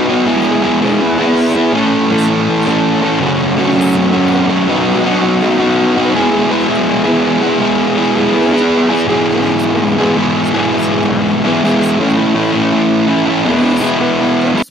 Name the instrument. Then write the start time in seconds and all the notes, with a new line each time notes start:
distorted electric guitar
Already playing: F#2
0.08 B3 D#4 F#4
0.26 G#3 B3 E4 G#4
0.62 G#3 B3 E4 G#4
0.81 B3 E4 G#4
1.18 B3 E4 G#4
1.54 B3 E4 G#4
1.73 A2 E3 A3 C#4 A4
2.10 A2 E3 A3 C#4 A4
2.28 A3 C#4 A4
2.66 A3 C#4 A4
3.02 A3 C#4 A4
3.20 F#2 C#3 F#3 A3 C#4 F#4
3.57 F#2 C#3 F#3 A3 C#4 F#4
3.75 F#3 A3 C#4 F#4
4.12 F#3 A3 C#4 F#4
4.48 F#3 A3 C#4 F#4
4.68 F#3 B3 D#4 F#4
5.03 F#3 B3 D#4 F#4
5.22 B3 D#4 F#4
5.59 B3 D#4 F#4
5.96 B3 D#4 F#4
6.15 G#3 B3 E4 G#4
6.50 G#3 B3 E4 G#4
6.68 B3 E4 G#4
7.04 B3 E4 G#4
7.41 B3 E4 G#4
7.59 G#3 B3 E4 G#4
7.96 G#3 B3 E4 G#4
8.15 B3 E4 G#4
8.52 B3 E4 G#4
8.89 B3 E4 G#4
9.07 G#2 E3 G#3 B3 E4 G#4
9.99 G#2 E3 G#3 B3 E4 G#4
10.16 G#2 E3 G#3 B3 E4 G#4
10.52 G#2 E3 G#3 B3 E4 G#4
11.44 G#2 E3 G#3 B3 E4 G#4
11.63 G#2 E3 G#3 B3 E4 G#4
11.99 A2 E3 A3 C#4 E4
12.17 A3 C#4 E4
12.34 A2 E3 A3 C#4 E4
12.53 A3 C#4 E4
13.07 E3 A3 C#4 E4
13.27 A3 C#4 E4
13.45 E2 B2 E3 G#3 B3 E4
13.62 E3 G#3 B3 E4
13.81 E2 B2 E3 G#3 B3 E4
14.00 E3 G#3 B3 E4
14.54 E3 G#3 B3 E4